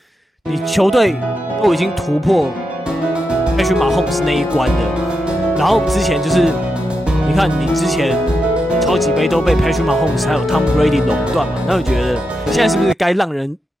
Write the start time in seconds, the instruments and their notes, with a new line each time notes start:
0.45 nylon-string guitar E3 B3 E4 G#4, cavaquinho E4 G#4 B4 E5
0.61 cavaquinho G#4 B4 E5
0.75 nylon-string guitar B3 E4 G#4, muted cavaquinho stroke
0.89 cavaquinho G#4 B4 E5
1.06 nylon-string guitar B2, cavaquinho E4 G#4 B4 E5
1.21 nylon-string guitar B3 E4 G#4, cavaquinho G#4 B4 E5
1.35 cavaquinho E4 G#4 B4 E5
1.49 nylon-string guitar B3 C#4 G#4, cavaquinho G#4 B4 E5
1.66 nylon-string guitar F3, cavaquinho F4 B4 C#5 F5
1.81 nylon-string guitar B3 C#4 G#4, cavaquinho B4 C#5 F5
1.96 muted cavaquinho stroke
2.26 nylon-string guitar F3 B3 C#4 G#4
2.42 nylon-string guitar F3, cavaquinho B4 C#5 F5
2.55 nylon-string guitar B3 C#4 G#4, cavaquinho F4 B4 C#5 F5
2.70 cavaquinho B4 C#5 F5
2.86 nylon-string guitar E3 B3 E4 G#4, alto saxophone C#4, cavaquinho E4 G#4 B4 E5, pandeiro, shaker, surdo
3.01 alto saxophone D#4, cavaquinho G#4 B4 E5, pandeiro, shaker
3.15 alto saxophone E4, muted cavaquinho stroke, pandeiro, shaker
3.29 nylon-string guitar B2 B3 E4 G#4, cavaquinho G#4 B4 E5, pandeiro, shaker, surdo
3.46 nylon-string guitar B2 E3, cavaquinho E4 G#4 B4 E5, pandeiro, shaker, surdo
3.61 alto saxophone F#4, cavaquinho G#4 B4 E5, pandeiro, shaker
3.74 alto saxophone G#4, pandeiro
3.89 nylon-string guitar D#3 B3 C#4 G#4, cavaquinho G#4 B4 E5, pandeiro, shaker, surdo
4.06 nylon-string guitar F3, cavaquinho F4 B4 C#5 F5, alto saxophone F4, pandeiro, shaker, surdo
4.21 cavaquinho B4 C#5 F5, pandeiro, shaker, surdo
4.35 nylon-string guitar B3 C#4 G#4, muted cavaquinho stroke, pandeiro
4.45 alto saxophone F4
4.50 alto saxophone D#4, pandeiro, shaker, surdo
4.66 nylon-string guitar F3 B3 C#4 G#4, cavaquinho F4 B4 C#5 F5, pandeiro, shaker, surdo
4.82 cavaquinho B4 C#5 F5, pandeiro, shaker
4.96 alto saxophone E4, cavaquinho F4 B4 C#5 F5, pandeiro, surdo
5.10 cavaquinho B4 C#5 F5, pandeiro, shaker
5.26 nylon-string guitar F#2 E3 F#3 A3 C#4, cavaquinho F#4 A4 C#5 E5, pandeiro, shaker, surdo
5.42 alto saxophone E4, cavaquinho A4 C#5 E5, pandeiro, shaker
5.55 alto saxophone F#4, muted cavaquinho stroke, pandeiro, shaker
5.69 nylon-string guitar C#3 E3 A3 C#4, cavaquinho A4 C#5 E5, pandeiro, shaker, surdo
5.86 nylon-string guitar C#3 F#3, cavaquinho F#4 A4 C#5 E5, pandeiro, shaker, surdo
6.02 cavaquinho A4 C#5 E5, pandeiro, shaker
6.16 pandeiro
6.29 nylon-string guitar C#3 F#3 B3 D#4, cavaquinho A4 C#5 E5, pandeiro, shaker, surdo
6.46 nylon-string guitar B2, cavaquinho F#4 B4 D#5 F#5, pandeiro, shaker, surdo
6.62 cavaquinho B4 D#5 F#5, pandeiro, shaker, surdo
6.76 nylon-string guitar F#3 B3 D#4, muted cavaquinho stroke, pandeiro, shaker
6.90 pandeiro, shaker, surdo
7.06 nylon-string guitar F#2 D#3 F#3 B3 D#4, cavaquinho F#4 B4 D#5 F#5, pandeiro, shaker, surdo
7.21 cavaquinho B4 D#5 F#5, pandeiro, shaker
7.35 cavaquinho F#4 B4 D#5 F#5, pandeiro, shaker
7.49 cavaquinho B4 D#5 F#5, pandeiro, shaker
7.66 nylon-string guitar E3 B3 D#4 G#4, cavaquinho D#4 G#4 B4 E5, alto saxophone E4, pandeiro, shaker, surdo
7.82 alto saxophone F#4, cavaquinho G#4 B4 E5, pandeiro, shaker
7.96 alto saxophone G#4, muted cavaquinho stroke, pandeiro, shaker
8.09 nylon-string guitar B2 B3 D#4 G#4, cavaquinho G#4 B4 E5, pandeiro, shaker, surdo
8.26 nylon-string guitar B2 E3, cavaquinho D#4 G#4 B4 E5, pandeiro, shaker, surdo
8.42 cavaquinho G#4 B4 E5, alto saxophone A4, pandeiro, shaker
8.56 alto saxophone B4, pandeiro
8.70 nylon-string guitar E3 F3 A#3 C#4, cavaquinho G#4 B4 E5, pandeiro, shaker, surdo
8.87 nylon-string guitar F#2 F#3, cavaquinho F#4 A#4 C#5 E5, alto saxophone G#4, pandeiro, shaker, surdo
9.02 cavaquinho A#4 C#5 E5, pandeiro, shaker, surdo
9.16 nylon-string guitar E3 A#3 C#4, muted cavaquinho stroke, pandeiro
9.30 alto saxophone F#4, pandeiro, shaker, surdo
9.46 nylon-string guitar C#3 E3 F#3 A#3 C#4, cavaquinho F#4 A#4 C#5 E5, pandeiro, shaker, surdo
9.62 cavaquinho A#4 C#5 E5, pandeiro, shaker
9.75 cavaquinho F#4 A#4 C#5 E5, alto saxophone G#4, pandeiro, surdo
9.89 cavaquinho A#4 C#5 E5, pandeiro, shaker
10.05 nylon-string guitar B2 F#3 A3 D#4, cavaquinho D#4 A4 B4 D#5, pandeiro, shaker, surdo
10.21 alto saxophone G#4, cavaquinho A4 B4 D#5, pandeiro, shaker
10.35 alto saxophone A4, muted cavaquinho stroke, pandeiro
10.49 nylon-string guitar F#3 A3 D#4, cavaquinho A4 B4 D#5, pandeiro, shaker, surdo
10.65 nylon-string guitar F#2 B2, cavaquinho D#4 A4 B4 D#5, pandeiro, shaker, surdo
10.80 cavaquinho A4 B4 D#5, pandeiro, shaker
10.96 pandeiro
11.09 nylon-string guitar F#3 A3 B3 D#4, cavaquinho A4 B4 D#5, pandeiro, shaker, surdo
11.26 nylon-string guitar B2, cavaquinho D#4 A4 B4 D#5, pandeiro, shaker, surdo
11.41 cavaquinho A4 B4 D#5, pandeiro, shaker, surdo
11.55 nylon-string guitar F#3 A3 D#4, muted cavaquinho stroke, pandeiro
11.70 pandeiro, shaker, surdo
11.86 nylon-string guitar F#2 F#3 A3 B3 D#4, cavaquinho D#4 A4 B4 D#5, pandeiro, shaker, surdo
12.01 cavaquinho A4 B4 D#5, pandeiro, shaker
12.15 cavaquinho D#4 A4 B4 D#5, pandeiro, surdo
12.29 cavaquinho A4 B4 D#5, pandeiro, shaker
12.45 nylon-string guitar E3 G#3 B3 D#4, trombone B3, cavaquinho D#4 G#4 B4 E5, alto saxophone G#4, pandeiro, shaker, surdo
12.61 alto saxophone E4, cavaquinho G#4 B4 E5, pandeiro, shaker
12.75 alto saxophone E4, muted cavaquinho stroke, pandeiro, shaker
12.89 nylon-string guitar B2 G#3, cavaquinho B4 E5